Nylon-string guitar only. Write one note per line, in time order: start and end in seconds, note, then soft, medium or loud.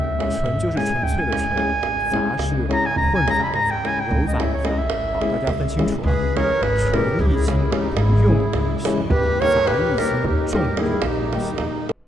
0.18 0.34 G#3 medium
0.18 0.34 C#4 medium
0.18 0.34 E4 medium
0.18 0.35 G#4 medium
0.75 0.91 G#3 medium
0.75 0.91 C#4 soft
0.75 0.91 E4 medium
0.75 0.92 G#4 medium
1.30 1.45 G#3 medium
1.30 1.45 C#4 soft
1.30 1.46 E4 medium
1.30 1.46 G#4 medium
1.55 1.70 G#3 medium
1.55 1.70 C#4 medium
1.55 1.70 E4 medium
1.55 1.70 G#4 medium
2.11 2.27 G#3 medium
2.11 2.27 C#4 medium
2.11 2.27 E4 medium
2.11 2.27 G#4 medium
2.68 2.84 G#3 medium
2.68 2.84 C#4 medium
2.68 2.84 E4 medium
2.68 2.85 G#4 medium
3.26 3.41 G#3 medium
3.26 3.41 C#4 medium
3.26 3.42 E4 medium
3.26 3.42 G#4 medium
3.84 3.99 G#3 medium
3.84 3.99 C#4 medium
3.84 3.99 E4 soft
3.84 3.99 G#4 medium
4.38 4.53 G#3 medium
4.38 4.53 C#4 medium
4.38 4.53 E4 medium
4.38 4.54 G#4 medium
4.63 4.78 G#3 medium
4.63 4.78 C#4 medium
4.63 4.78 E4 medium
4.63 4.79 G#4 medium
5.20 5.35 G#3 medium
5.20 5.35 C#4 medium
5.20 5.36 E4 medium
5.20 5.36 G#4 medium
5.78 5.92 G#3 medium
5.78 5.93 C#4 medium
5.78 5.93 E4 medium
5.78 5.93 G#4 medium
6.35 6.50 E3 medium
6.35 6.50 G#3 medium
6.35 6.50 C#4 medium
6.35 6.50 E4 medium
6.35 6.51 G#4 medium
6.92 7.06 E3 medium
6.92 7.07 G#3 medium
6.92 7.07 C#4 medium
6.92 7.07 E4 medium
6.92 7.07 G#4 medium
7.46 7.60 E3 medium
7.46 7.60 G#3 soft
7.46 7.61 C#4 medium
7.46 7.61 E4 medium
7.46 7.61 G#4 medium
7.70 7.85 E3 medium
7.70 7.85 G#3 medium
7.70 7.85 C#4 medium
7.70 7.86 E4 medium
7.70 7.86 G#4 medium
8.27 8.42 E3 medium
8.27 8.42 G#3 medium
8.27 8.43 C#4 medium
8.27 8.43 E4 medium
8.27 8.43 G#4 medium
8.84 8.99 E3 loud
8.84 8.99 G#3 medium
8.84 8.99 C#4 medium
8.84 8.99 E4 medium
8.84 9.00 G#4 medium
9.42 9.56 D#3 medium
9.42 9.56 G3 medium
9.42 9.57 A#3 medium
9.42 9.57 D#4 medium
9.42 9.57 G4 medium
9.99 10.13 D#3 medium
9.99 10.13 G3 medium
9.99 10.14 A#3 medium
9.99 10.14 D#4 medium
9.99 10.14 G4 medium
10.53 10.67 D#3 medium
10.53 10.67 G3 medium
10.53 10.67 A#3 medium
10.53 10.68 D#4 medium
10.53 10.68 G4 medium
10.78 10.92 D#3 medium
10.78 10.92 G3 medium
10.78 10.92 A#3 medium
10.78 10.92 D#4 medium
10.78 10.93 G4 medium
11.33 11.48 D#3 medium
11.33 11.48 G3 medium
11.33 11.48 A#3 medium
11.33 11.49 D#4 medium
11.33 11.49 G4 medium